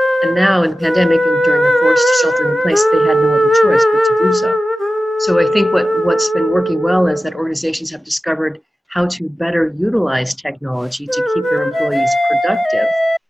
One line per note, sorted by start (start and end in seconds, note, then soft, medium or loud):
0.00 0.49 C5 medium
0.81 2.68 B4 medium
2.71 4.74 A4 medium
4.79 7.19 A4 medium
11.08 11.14 C5 soft
11.13 11.28 B4 medium
11.27 11.42 A4 medium
11.43 11.59 B4 medium
11.58 11.72 C5 medium
11.73 11.88 E5 medium
11.90 12.54 F5 medium
12.54 12.67 F5 medium
12.65 13.17 E5 medium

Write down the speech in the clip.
And now in the pandemic and during the forced sheltering in place they had no other choice but to do so. So i think what what's been working well is that organizations have discovered how to better utilize technology to keep their employees productive